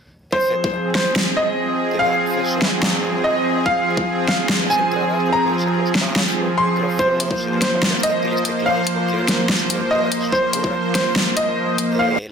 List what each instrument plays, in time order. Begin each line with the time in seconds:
0.32 supersaw synth F3 C4 G#4, grand piano C5, kick
0.64 kick
0.95 grand piano C5, snare
1.16 snare
1.37 grand piano D#5
1.99 grand piano F5
2.62 snare
2.83 snare
3.24 grand piano D#5
3.66 grand piano F5, kick
3.97 kick
4.28 grand piano F5, snare
4.49 snare
4.70 grand piano G#5
5.33 grand piano A#5
5.95 kick, snare
6.16 snare
6.58 grand piano C6
6.99 supersaw synth A#3 C5, grand piano C5, kick
7.20 closed hi-hat
7.31 kick
7.62 grand piano C5, snare, closed hi-hat
7.83 snare
8.03 grand piano D#5, closed hi-hat
8.45 closed hi-hat
8.66 grand piano F5
8.87 closed hi-hat
9.28 snare, closed hi-hat
9.49 snare
9.70 closed hi-hat
9.91 grand piano D#5
10.12 closed hi-hat
10.32 grand piano C5, kick
10.53 closed hi-hat
10.64 kick
10.95 grand piano C5, snare, closed hi-hat
11.16 snare
11.37 grand piano D#5, closed hi-hat
11.78 closed hi-hat
11.99 grand piano F5, noise sweep